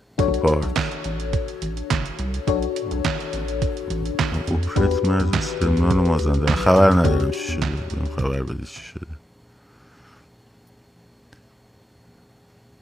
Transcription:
0.18 analog synth bass B1, fm electric piano D4 F#4 A4 C#5, kick, closed hi-hat
0.34 closed hi-hat
0.48 closed hi-hat
0.62 analog synth bass B1, closed hi-hat
0.76 kick, snare, clap, closed hi-hat
0.92 closed hi-hat
1.04 analog synth bass A1, closed hi-hat
1.20 closed hi-hat
1.33 kick, closed hi-hat
1.48 closed hi-hat
1.62 analog synth bass A1, closed hi-hat
1.77 closed hi-hat
1.90 analog synth bass F#1, kick, snare, clap, closed hi-hat
2.06 closed hi-hat
2.19 analog synth bass C2, closed hi-hat
2.34 closed hi-hat
2.47 analog synth bass B1, fm electric piano D4 F#4 A4 C#5, kick, closed hi-hat
2.62 closed hi-hat
2.76 closed hi-hat
2.91 analog synth bass B1, closed hi-hat
3.04 kick, snare, clap, closed hi-hat
3.20 closed hi-hat
3.33 analog synth bass A1, closed hi-hat
3.48 closed hi-hat
3.62 kick, closed hi-hat
3.77 closed hi-hat
3.90 analog synth bass A1, closed hi-hat
4.05 closed hi-hat
4.19 kick, snare, clap, closed hi-hat
4.34 closed hi-hat
4.47 analog synth bass F2, closed hi-hat
4.63 closed hi-hat
4.76 analog synth bass E2, fm electric piano D4 F#4 G4 B4, kick, closed hi-hat
4.91 closed hi-hat
5.05 closed hi-hat
5.20 analog synth bass E2, closed hi-hat
5.33 kick, snare, clap, closed hi-hat
5.49 closed hi-hat
5.61 analog synth bass D2, closed hi-hat
5.77 closed hi-hat
5.91 kick, closed hi-hat
6.05 closed hi-hat
6.19 analog synth bass D2, closed hi-hat
6.34 closed hi-hat
6.48 analog synth bass B1, kick, snare, clap, closed hi-hat
6.63 closed hi-hat
6.76 analog synth bass F2, closed hi-hat
6.91 closed hi-hat
7.04 analog synth bass E2, fm electric piano D4 F#4 G4 C#5, kick, closed hi-hat
7.20 closed hi-hat
7.33 closed hi-hat
7.48 analog synth bass E2, closed hi-hat
7.62 kick, snare, clap, closed hi-hat
7.77 closed hi-hat
7.90 analog synth bass D2, closed hi-hat
8.06 closed hi-hat
8.19 kick, closed hi-hat
8.34 closed hi-hat
8.47 analog synth bass D2, closed hi-hat
8.63 closed hi-hat
8.76 fm electric piano E5, kick, snare, clap, closed hi-hat
8.91 closed hi-hat
9.04 analog synth bass F2, fm electric piano G5, closed hi-hat
9.20 closed hi-hat

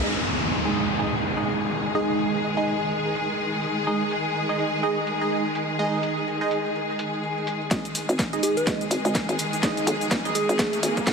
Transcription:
0.03 string section D#3 G#3 G#4, synth stab G#3 D#4 G#4 D#5, crash, downlifter, cabasa
0.27 open hi-hat
0.41 cabasa
0.51 cabasa
0.65 synth stab G#3 D#4 G#4 D#5, cabasa
0.75 open hi-hat
0.89 cabasa
0.99 synth stab G#3 D#4 G#4 D#5, cabasa
1.13 cabasa
1.23 open hi-hat, cabasa
1.37 synth stab G#3 D#4 G#4 D#5, cabasa
1.47 cabasa
1.61 cabasa
1.71 open hi-hat, cabasa
1.85 cabasa
1.95 synth stab G#3 D#4 G#4 D#5
2.09 cabasa
2.19 open hi-hat, cabasa
2.33 cabasa
2.43 cabasa
2.57 synth stab G#3 D#4 G#4 D#5
2.67 open hi-hat, cabasa
2.81 cabasa
2.91 cabasa
3.05 cabasa
3.15 open hi-hat, cabasa
3.29 cabasa
3.39 cabasa
3.53 cabasa
3.63 open hi-hat, cabasa
3.77 cabasa
3.87 synth stab G#3 D#4 G#4 D#5, cabasa
4.01 cabasa
4.11 open hi-hat, cabasa
4.25 cabasa
4.35 cabasa
4.49 synth stab G#3 D#4 G#4 D#5, cabasa
4.59 open hi-hat, cabasa
4.73 cabasa
4.83 synth stab G#3 D#4 G#4 D#5, cabasa
4.97 cabasa
5.07 open hi-hat, cabasa
5.21 synth stab G#3 D#4 G#4 D#5, cabasa
5.31 cabasa
5.45 cabasa
5.55 open hi-hat, cabasa
5.69 cabasa
5.79 synth stab G#3 D#4 G#4 D#5, cabasa
5.93 cabasa
6.03 open hi-hat, cabasa
6.17 cabasa
6.27 cabasa
6.41 synth stab G#3 D#4 G#4 D#5, cabasa
6.51 open hi-hat, cabasa
6.65 cabasa
6.75 cabasa
6.89 cabasa
6.99 open hi-hat, cabasa
7.13 cabasa
7.23 cabasa
7.37 cabasa
7.47 open hi-hat, cabasa
7.61 cabasa
7.71 fm bass G#1, string section D#3 G#3 G#4, synth stab G#3 D#4 G#4 D#5, kick, snare, closed hi-hat, riser, cabasa
7.85 closed hi-hat, cabasa
7.95 open hi-hat, cabasa
8.09 fm bass G#1, closed hi-hat, cabasa
8.19 kick, snare, closed hi-hat, cabasa
8.33 synth stab G#3 D#4 G#4 D#5, closed hi-hat, cabasa
8.43 digital synth lead G#4, open hi-hat, cabasa
8.57 digital synth lead B4, closed hi-hat, cabasa
8.67 fm bass G#1, synth stab G#3 D#4 G#4 D#5, kick, snare, closed hi-hat, cabasa
8.81 closed hi-hat, cabasa
8.91 fm bass G#1, open hi-hat, cabasa
9.05 fm bass G#1, synth stab G#3 D#4 G#4 D#5, closed hi-hat, cabasa
9.15 kick, snare, closed hi-hat, cabasa
9.29 fm bass G#1, closed hi-hat, cabasa
9.39 open hi-hat, cabasa
9.53 closed hi-hat, cabasa
9.63 fm bass F#1, synth stab G#3 D#4 G#4 D#5, kick, snare, closed hi-hat, cabasa
9.77 closed hi-hat, cabasa
9.87 fm bass B1, open hi-hat, cabasa
10.01 closed hi-hat, cabasa
10.11 fm bass G#1, kick, snare, closed hi-hat, cabasa
10.25 synth stab G#3 D#4 G#4 D#5, closed hi-hat, cabasa
10.35 digital synth lead G#4, open hi-hat, cabasa
10.49 fm bass G#1, closed hi-hat, cabasa
10.59 kick, snare, closed hi-hat, cabasa
10.73 closed hi-hat, cabasa
10.83 fm bass G#1, open hi-hat, cabasa
10.97 kick, closed hi-hat, cabasa
11.07 fm bass B1, kick, snare, closed hi-hat, cabasa

